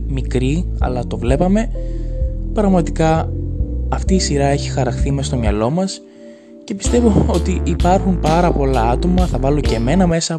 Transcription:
Already playing: A1 A3 A#3 D4 F4 A4
0.36 closed hi-hat
0.81 F1 D4 A#4, kick, closed hi-hat
1.28 E1 G#3 D4 F4 D5, kick, closed hi-hat
1.75 E4 C5, closed hi-hat
2.21 kick, closed hi-hat
2.60 A#4
2.67 G#3 D4 F4 B4, finger snap, closed hi-hat
3.14 F1, closed hi-hat
3.60 B1, kick, closed hi-hat
4.07 C2 A#3 D4 E4 G4 D5, kick, closed hi-hat
4.54 closed hi-hat
5.00 D2, kick, closed hi-hat
5.46 kick, crash
6.85 D2 C4 E4 F4, kick, closed hi-hat
6.91 A4
7.34 closed hi-hat
7.80 A1, kick, closed hi-hat
8.24 C4 E4, closed hi-hat
8.28 F4 G4, snare
8.74 closed hi-hat
9.18 F1, kick, closed hi-hat
9.64 G1 A#3 D4 F4, kick, closed hi-hat
9.69 A4

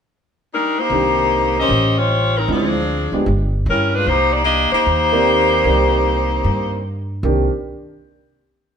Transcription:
0.53 G3 D4 D#4 A#4
0.79 A#3 D#4 G4 C5
0.90 C2 D#3 A#3 C4 D4 G4
1.60 C#4 G4 C5 D#5
1.69 A1
1.98 G3 F4 C5 C#5
2.38 G3 C4 D#4 A#4
2.48 D2 F3 G#3 C4 D4 E4
2.52 F3 C4 D4 G#4
3.12 D2 F3 G#3 B3 D4 G4
3.26 G1
3.66 G2 G3 C#4 E4 A#4
3.95 G#3 D4 F4 B4
4.07 C2 A#3 D#4 G4 C5
4.32 A#3 D#4 G4 D5
4.44 A#3 D4 G4 D#5
4.72 A#3 D#4 G4 C5, muted upright bass stroke
4.86 D#2
5.12 D#3 A#3 C4 G4 D5
5.64 C2 D#3 A#3 C4 G4 D5
6.44 G2
7.23 C2 D#3 A#3 C4 D4 G4

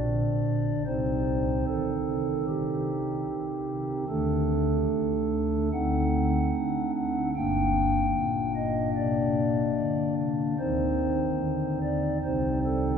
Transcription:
Already playing: D4 D5
0.05 D3
0.86 C2 C3 C4 D#4 C5
1.67 D#3 A4
2.48 C3 G4
3.29 D#3
4.08 D2 D3 A3 D4 A4
4.89 D2
5.73 D2 D3 C4 D#4 F#5
6.56 D4
6.96 F#5
7.36 G1 G2 A#3 D4 G5
8.16 A#2
8.56 D#5
8.96 C3 D5
9.77 D3
10.59 D#2 D#3 C4 D#4 C5
11.41 D3
11.82 D5
12.24 C2 C3 C4 D#4 C5
12.65 A4

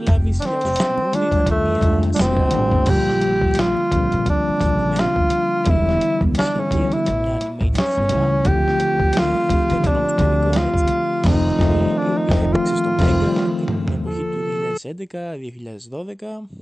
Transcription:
0.07 F1, kick, closed hi-hat, muted conga, low conga
0.27 muted conga
0.40 D4, closed hi-hat, high conga
0.45 C4, snare
0.61 F1, snare, closed hi-hat
0.76 closed hi-hat, muted conga
0.80 snare
0.98 muted conga, high conga
1.12 D#3 G3 A3 D4 F4, closed hi-hat, low conga
1.31 kick, closed hi-hat
1.46 F2 A3, kick, closed hi-hat, muted conga
1.81 F2 D#3 G3 G#3 D4 F4, kick, closed hi-hat
1.90 A3
2.03 closed hi-hat
2.14 D4, closed hi-hat, muted conga, high conga
2.19 F1 C4, snare
2.36 kick, muted conga
2.51 A1 D#3 G3 A3 D4, closed hi-hat, high conga, low conga
2.55 G4
2.72 G1, kick
2.86 A#1 D3 F3 G3 A#3 F4 G4, kick, closed hi-hat, crash, muted conga, low conga
3.07 snare, muted conga
3.21 closed hi-hat, high conga
3.42 kick
3.55 closed hi-hat, muted conga
3.59 F4, snare
3.77 high conga
3.92 A#1 D3 F3 G3 A#3 C4, kick, closed hi-hat, low conga
4.12 A#2, closed hi-hat
4.26 D4, kick, closed hi-hat
4.49 muted upright bass stroke
4.61 A#1 D3 F3 G3 A#3 D4, kick, closed hi-hat, high conga
4.96 F4, snare, closed hi-hat, high conga
5.16 kick, muted conga
5.30 closed hi-hat, high conga, low conga
5.66 E1 D3 E3 G3 B3, kick, closed hi-hat, low conga
5.70 E4
5.87 snare, muted conga
6.01 closed hi-hat, high conga
6.21 E1, kick
6.35 D4, closed hi-hat, muted conga
6.39 snare
6.56 C#4, muted conga, high conga
6.71 D3 E3 G3 B3 E4, kick, closed hi-hat, low conga
6.92 E4, closed hi-hat
7.06 A1, closed hi-hat, muted conga
7.26 muted conga
7.41 closed hi-hat, high conga
7.61 A1, kick
7.74 C#4, closed hi-hat, muted conga, high conga
7.78 snare
7.95 G1, muted conga
8.09 C#2 C#3 E3 G3 A3, closed hi-hat, high conga, low conga
8.13 E4
8.45 D2 D3 F3 A3 C4 E4 G4, kick, closed hi-hat, low conga
8.55 F4
8.68 snare
8.80 closed hi-hat, high conga
9.00 kick
9.13 closed hi-hat, muted conga
9.17 F4, snare
9.34 muted conga, high conga
9.49 D2 D3 F3 A3 C4 G4, kick, closed hi-hat, low conga
9.70 D3, closed hi-hat
9.84 D4, kick, closed hi-hat, muted conga
10.05 muted upright bass stroke, muted conga
10.18 D2 D3 F3 A3 C4, kick, closed hi-hat, high conga
10.23 G4
10.53 F4, snare, closed hi-hat, muted conga, high conga
10.74 kick, muted conga
10.88 closed hi-hat, high conga, low conga
11.24 F1 D#3 F3 A3 C4 D#4, kick, snare, crash
11.33 F4
11.59 F1 D#3 F3 A3 C4, kick, snare
11.68 F4
11.98 D4
12.17 D#4
12.29 F1 D#3 F3 A3 C4, kick, snare
12.52 F4
12.98 F1 D#3 F3 A3 C4, kick, snare, crash
13.36 snare
13.68 mid tom
13.88 floor tom
14.02 D3 F3
14.06 A#3 E4 A4
14.14 F4

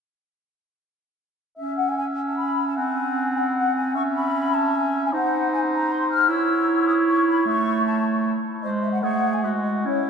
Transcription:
1.57 C#4 E5
1.77 F#5
1.89 G#5
1.97 G#5
2.28 A5
2.37 B5
2.68 A5
2.77 C4 F#5 G#5
3.37 F#5
3.56 F#5
3.75 G#5
3.95 C#4 E5 C#6
4.14 B5
4.53 A5
4.74 G#5
5.05 G#5
5.13 D#4 C5 F#5
5.53 G#5
5.73 A#5
5.91 C6
6.10 F6
6.28 E4 C#5 E6
6.87 D#6
7.07 C#6
7.27 B5
7.45 A3 C#6
7.85 A5
8.63 G#3 C5 D#5
8.82 E5
8.93 F#5
9.02 A3 G#4 F#5
9.33 G#5
9.42 G#3 F#4 E5
9.63 D#5
9.84 C#4 E4 C#5

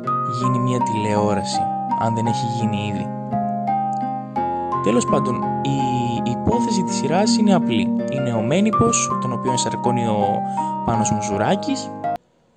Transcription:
Already playing: A#2 F3 F4 D#5 F5 G5
0.04 C3 D#6
0.41 G3 C6
0.78 C4 A#5
1.15 G3 G#5
1.52 D#4 G5
1.89 C4 A#5
2.25 C3 G#5
2.60 G#3
2.96 C4
3.31 G#3 F5
3.67 D#4 G5
4.01 C4
4.36 F2 G#5
4.72 C3 C6
5.08 G#3 C6
5.42 C3 G#5
5.79 C4 G#5
6.16 G#3
6.52 A#2 A#5
6.88 G3
7.25 A#3
7.61 G3
7.99 A#2 D5
8.18 F5
8.36 F3
8.73 C3 D6
9.10 G3 C6
9.48 D#4 A#5
9.84 G3 G#5
10.21 G4 G5
10.57 D#4 A#5
10.94 G#2 G#5
11.32 D#3
11.68 C4
12.04 D#3 F5

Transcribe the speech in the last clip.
γίνει μια τηλεόραση, αν δεν έχει γίνει ήδη. Τέλος πάντων, η υπόθεση της σειράς είναι απλή. Είναι ο Μένιπος, τον οποίο ενσαρκώνει ο Πάνος Μουζουράκης